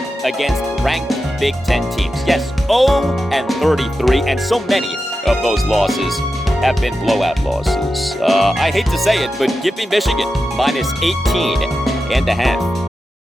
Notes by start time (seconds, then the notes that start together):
Already playing: A#3 F4 G#4 C#5 A#5
0.04 muted clean electric guitar stroke, closed hi-hat
0.19 G#5, closed hi-hat
0.33 G#4 C#5 F5, closed hi-hat
0.48 A#3 F4 G#4 C#5 F5 G#5, kick, closed hi-hat
0.64 closed hi-hat
0.78 B1, muted clean electric guitar stroke, kick, closed hi-hat
0.93 G#4 C#5 G#5, closed hi-hat
1.08 D#5 F#5, muted clean electric guitar stroke, snare
1.23 C#2 G#4 C#5 F5, closed hi-hat
1.38 F1 F5, muted clean electric guitar stroke, closed hi-hat
1.53 muted clean electric guitar stroke, closed hi-hat
1.68 A#1 A#3 F4 G#4 C#5 F5 G#5, kick, closed hi-hat
1.82 closed hi-hat
1.98 muted clean electric guitar stroke, kick, closed hi-hat
2.13 C#2 G#4 C#5 F5, snare, closed hi-hat
2.28 G#4 C#5 F5, snare
2.43 closed hi-hat
2.58 C#5, muted clean electric guitar stroke, kick, closed hi-hat
2.72 muted clean electric guitar stroke, closed hi-hat
2.87 A#3 F4 G#4 C#5 F5 C#6, muted clean electric guitar stroke, muted fingered electric bass stroke, kick, closed hi-hat
3.02 F2, muted clean electric guitar stroke, closed hi-hat
3.17 F#5, closed hi-hat
3.33 G#4 C#5 F5 G#5, closed hi-hat
3.47 A#4 A#5, muted clean electric guitar stroke, snare
3.62 F2, muted clean electric guitar stroke, closed hi-hat
3.77 C#2 G#4 C#5 F5 C#6, closed hi-hat
3.92 muted clean electric guitar stroke, closed hi-hat
4.06 F#1 F#3 F#4 G#4 A#4 F5, kick, closed hi-hat
4.22 closed hi-hat
4.37 G#4 A#4 F5, closed hi-hat
4.53 snare, closed hi-hat
4.68 F6, muted clean electric guitar stroke, snare
4.83 muted clean electric guitar stroke, closed hi-hat
4.98 open hi-hat
5.12 G#4 A#4 F5, closed hi-hat
5.26 F#3 F#4 G#4 A#4 F5 D#6, kick, closed hi-hat
5.43 closed hi-hat
5.57 G#1 G#4, muted clean electric guitar stroke, kick, closed hi-hat
5.72 G#4 A#4 F#5, closed hi-hat
5.87 C#6, muted clean electric guitar stroke, snare
6.02 A#1 G#4 A#4 F5, closed hi-hat
6.17 C#2, muted clean electric guitar stroke, closed hi-hat
6.32 muted clean electric guitar stroke, snare, closed hi-hat
6.46 F#1 F#3 F#4 G#4 A#4 F5 A#5, kick, closed hi-hat
6.61 closed hi-hat
6.77 muted clean electric guitar stroke, kick, closed hi-hat
6.92 A#1 G#4 A#4 F5, closed hi-hat
7.07 G#4 A#4 F5, snare
7.22 closed hi-hat
7.36 C#2, muted clean electric guitar stroke, kick, closed hi-hat
7.51 muted clean electric guitar stroke, closed hi-hat
7.66 F#3 F#4 G#4 A#4 F5, muted fingered electric bass stroke, muted clean electric guitar stroke, kick, closed hi-hat
7.81 C#2, muted clean electric guitar stroke, closed hi-hat
7.97 closed hi-hat
8.11 G#4 A#4 F5, closed hi-hat
8.27 C#6, muted clean electric guitar stroke, snare
8.41 A#1, muted clean electric guitar stroke, closed hi-hat
8.56 F1 G#4 A#4 F5 B5, closed hi-hat
8.71 muted clean electric guitar stroke, snare, closed hi-hat
8.86 A#1 A#3 F4 G#4 C5 A#5, kick, closed hi-hat
8.94 C#5
9.01 closed hi-hat
9.16 G#4 C#5 F5 G#5, closed hi-hat
9.32 snare, closed hi-hat
9.46 muted clean electric guitar stroke, snare
9.61 muted clean electric guitar stroke, closed hi-hat
9.76 G#5, closed hi-hat
9.91 G#4 C#5 F5 C#6, closed hi-hat
10.06 A#3 F4 G#4 C#5 F5 A#5, kick, closed hi-hat
10.20 closed hi-hat
10.35 B1, muted clean electric guitar stroke, kick, closed hi-hat
10.50 G#4 C#5 G#5, closed hi-hat
10.66 muted clean electric guitar stroke, snare
10.80 C#2 G#4 C#5 F5, closed hi-hat
10.95 F1, muted clean electric guitar stroke, closed hi-hat
11.10 muted clean electric guitar stroke, closed hi-hat
11.25 A#1 A#3 F4 G#4 C#5 D#5 F5, kick, closed hi-hat
11.40 closed hi-hat
11.55 muted clean electric guitar stroke, kick, closed hi-hat
11.70 C#2 G#4 C#5 F5, closed hi-hat
11.85 G4 C5 E5, snare
11.96 G#4 C#5 F5
12.00 closed hi-hat
12.15 F2, muted clean electric guitar stroke, kick, closed hi-hat
12.30 muted clean electric guitar stroke, closed hi-hat
12.44 A#3 F4 G#4 C#5 A#5, muted clean electric guitar stroke, kick, closed hi-hat
12.60 F2, muted clean electric guitar stroke, closed hi-hat
12.75 closed hi-hat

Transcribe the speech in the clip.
against ranked Big Ten teams. Yes, 0 and 33, and so many of those losses have been blowout losses. Uh, I hate to say it, but give me Michigan minus 18 and a half.